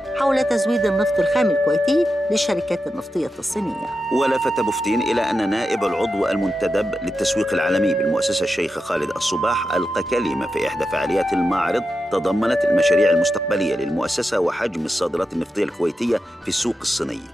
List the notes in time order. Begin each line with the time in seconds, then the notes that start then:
0.05 D5
3.49 A#5
4.90 A5
5.36 G5
5.78 F5
6.23 E5
7.12 C#5
8.91 C6
10.23 A#5
10.64 A5
11.07 G5
11.50 F5
12.40 D5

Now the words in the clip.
حول تزويد النفط الخام الكويتي للشركات النفطية الصينية. ولفت بوفتين إلى أن نائب العضو المنتدب للتسويق العالمي بالمؤسسة الشيخ خالد الصباح ألقى كلمة في إحدى فعاليات المعرض تضمنت المشاريع المستقبلية للمؤسسة وحجم الصادرات النفطية الكويتية في السوق الصيني.